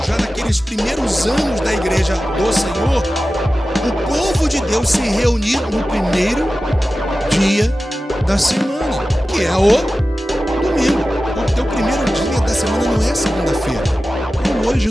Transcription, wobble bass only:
0.08 G1
0.78 E1
0.97 A1
1.86 G1
2.75 D2
3.34 A1
4.24 E1
4.35 D2
4.53 C2
4.83 F#1
5.54 D2
5.72 F#1
6.61 F#1
8.10 F#1
8.21 C2
8.80 A1
9.10 E1
9.28 D2
9.58 G1
10.29 E1
10.47 A1
11.36 G1
12.26 D2
12.85 A1
13.74 E1
13.85 D2
14.04 C2
14.33 F#1

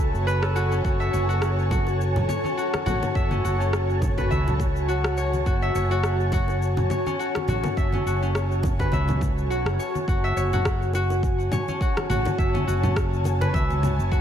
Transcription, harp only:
Already playing: C#4 F#4 B4 E5
0.27 B4
0.42 A4
0.56 F#4
0.71 C#4
0.84 F#4
1.00 E5
1.13 C#5
1.29 F#4
1.71 F#4
2.29 C#5
2.44 C#4
2.57 F#4
2.86 F#4
3.15 E5
3.31 C#4
3.44 F#4
3.60 C#4
4.18 B4
4.31 E5
4.88 F#4
5.17 C#5
5.46 F#4
5.62 E5
5.75 C#5
5.91 F#4
6.33 F#4
6.91 C#5
7.07 C#4
7.19 F#4
7.49 F#4
7.77 E5
7.94 C#4
8.07 F#4
8.22 C#4
8.80 B4
8.93 E5
9.50 F#4
9.79 C#5
10.08 F#4
10.24 E5
10.37 C#5
10.53 F#4
10.95 F#4
11.52 C#5
11.68 C#4
11.81 F#4
12.09 F#4
12.39 E5
12.54 C#4
12.67 F#4
12.83 C#4
13.41 B4
13.54 E5
14.11 F#4

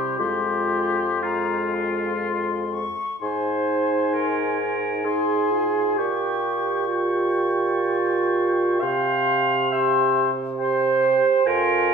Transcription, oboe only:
Already playing: G4
0.20 G4
1.23 F4
3.22 G#5
5.06 G#5
5.98 G5
8.81 G5
9.72 G5
10.59 G5
11.46 G#5

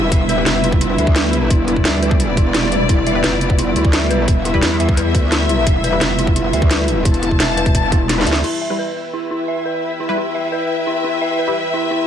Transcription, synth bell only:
0.12 E5
0.29 B4
0.64 E4
0.81 E4
0.98 E5
1.16 B4
1.50 E4
1.68 E4
1.85 E5
2.03 B4
2.37 E4
2.54 E4
2.89 E4
3.07 E5
3.24 B4
3.59 E4
3.76 E4
3.93 E5
4.11 B4
4.45 E4
4.63 E4
4.80 E5
4.97 B4
5.32 E4
5.49 E4
5.67 E5
5.84 B4
6.19 E4
6.36 E4
6.53 E5
6.71 B4
7.05 E4
7.23 E4
7.40 E5
7.57 B4
7.92 E4
8.09 E4
8.27 E5
8.44 E4
8.61 E5
8.79 B4
9.13 E4
9.31 E4
9.48 E5
9.65 B4
10.00 E4
10.17 E4
10.35 E5
10.52 B4
10.87 E4
11.04 E4
11.22 E5
11.39 B4
11.74 E4
11.91 E4

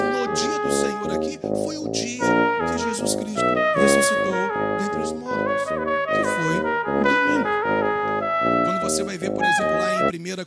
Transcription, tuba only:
0.27 D#2
0.64 C#2
1.04 D#2
1.42 G#1
1.81 A1
2.21 A#1
2.58 E2
2.98 G#1
3.37 B1
3.76 C#2
4.14 G#1
4.54 G#1
4.92 D#2
5.30 G#1
5.70 D#2
6.09 G#1
6.48 D#2
6.87 C#2
7.25 G#1
7.64 G#1
8.03 G#1
8.42 A#1
8.81 D#2
9.21 G#1
9.59 D#2
10.00 C#2

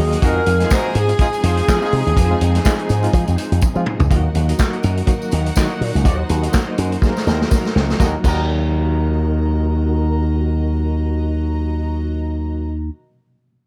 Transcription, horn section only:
0.22 D#4 F#4 A#4
0.61 D#4 F4 G#4
0.71 D#4 F#4 A#4
1.20 D#4 F4 G#4
1.44 F4 G#4 C5
1.82 D#4 F4 G#4
7.99 F#3 D#4 A#4
8.24 F#3 D#4 A#4

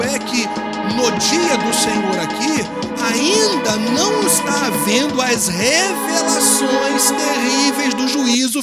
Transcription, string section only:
0.03 E2 D#4 G#4
2.65 C2 E3 D4 B4
5.61 A3 C#4 G#4 B4

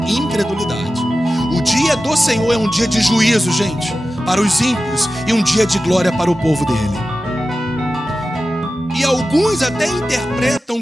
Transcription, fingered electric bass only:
0.01 E2
0.29 E2
0.83 G#2
1.12 E3
1.39 C#2
1.67 A1
1.95 A2
2.23 A1
2.50 A1
2.77 B1
3.05 D#2
3.33 B2
3.63 G#1
3.89 E1
4.33 E1
4.74 E1
5.02 B1
5.45 B1
5.85 G#1
6.13 A1
6.55 C#2
6.95 A#1
7.22 B1
7.66 G#1
8.06 G#1
8.34 E2
8.76 E2
9.18 E2
9.45 B1
9.88 B1
10.30 B1

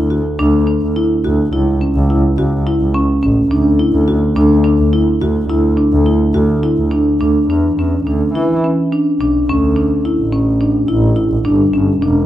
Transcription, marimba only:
0.10 F#4
0.39 D4
0.67 D4
0.96 E4
1.24 F#4
1.53 E4
1.81 C#4
2.10 E4
2.38 F#4
2.67 E4
2.94 C#4
3.23 C#4
3.51 D4
3.80 E4
4.08 F#4
4.36 D4
4.64 D4
4.93 E4
5.22 F#4
5.50 E4
5.77 D4
6.06 E4
6.34 F#4
6.63 E4
6.91 D4
7.21 D4
7.50 D4
7.79 C#4
8.07 D4
8.35 E4
8.64 C#4
8.93 D4
9.21 D4
9.49 C#4
9.76 D4
10.05 E4
10.32 C#4
10.61 D4
10.88 E4
11.16 E4
11.45 D4
11.73 C#4
12.02 D4

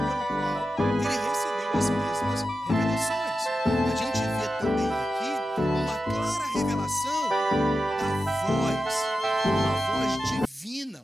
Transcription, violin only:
Already playing: B5
0.78 G#5
1.27 B5
1.75 B5
2.70 A5
4.61 G5
5.59 A5
6.07 C6
6.55 B5
7.99 B5
8.46 C6
10.39 A5

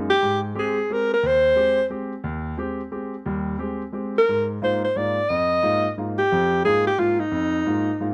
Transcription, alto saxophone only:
0.10 G4
0.59 G#4
0.93 A#4
1.13 A#4
1.27 C5
4.18 A#4
4.64 C5
4.84 C5
4.97 D5
5.29 D#5
6.18 G4
6.65 G#4
6.87 G4
6.99 F4
7.20 D#4

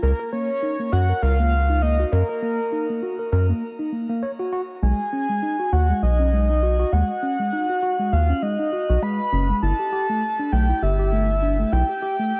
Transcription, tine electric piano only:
0.03 A#4
0.19 A#4
0.33 A#3
0.62 D#4
0.79 A#3
0.93 F#4
1.09 A#4
1.23 A#4
1.39 A#3
1.69 D#4
1.82 A#3
1.99 F#4
2.13 A#4
2.29 A#4
2.42 A#3
2.72 D#4
2.89 A#3
3.03 F#4
3.19 A#4
3.32 A#4
3.49 A#3
3.79 D#4
3.92 A#3
4.09 A#3
4.23 C#5
4.39 F#4
4.53 F#4
4.83 G#3
5.13 C#4
5.29 G#3
5.43 D#4
5.59 F#4
5.72 F#4
5.89 G#3
6.19 C#4
6.33 G#3
6.49 D#4
6.63 F#4
6.79 F#4
6.93 G#3
7.23 C#4
7.39 G#3
7.53 D#4
7.69 F#4
7.83 F#4
7.99 G#3
8.29 C#4
8.42 G#3
8.59 D#4
8.73 F#4
8.89 F#4
9.02 G#3
9.33 C#4
9.49 G#3
9.63 E4
9.79 G4
9.92 G4
10.09 A3
10.39 D4
10.52 A3
10.69 E4
10.82 G4
10.99 G4
11.12 A3
11.42 D4
11.59 A3
11.72 E4
11.89 G4
12.02 G4
12.19 A3

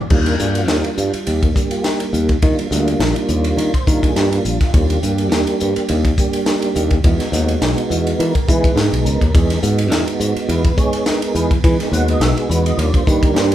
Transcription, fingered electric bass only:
0.11 D#2
0.40 G2
0.68 D#2
0.98 G2
1.13 muted fingered electric bass stroke
1.27 D#2
2.13 D#2
2.43 D#3
2.71 D2
3.00 A#1
3.29 D#2
3.57 D#3
3.87 D#3
4.16 G2
4.45 A#1
4.61 muted fingered electric bass stroke
4.74 D#2
5.03 G2
5.32 D#2
5.62 G2
5.77 muted fingered electric bass stroke
5.90 D#2
6.76 D#2
7.04 E2
7.32 D#2
7.61 B1
7.90 E2
8.19 E3
8.49 E3
8.76 G#2
8.92 B1
9.05 C#2
9.22 D#2
9.35 E2
9.63 G#2
9.91 E2
10.20 G#2
10.36 muted fingered electric bass stroke
10.49 E2
11.35 E2
11.64 E3
11.92 D#2
12.20 B1
12.49 E2
12.77 D#2
13.07 D#3
13.34 G2

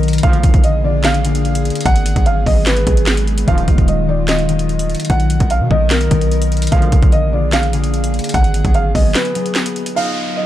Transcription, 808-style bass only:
Already playing: B1
0.23 A#1
0.44 A#1
0.54 A#1
1.86 G#1
2.16 G#1
2.46 G#1
2.87 G#1
3.48 D#1
3.68 F#1
3.78 D#1
5.10 B1
5.40 B1
5.61 B2
5.71 B1
6.11 B1
6.72 A#1
6.92 A#1
7.03 A#1
8.34 G#1
8.65 G#1
8.95 G#1

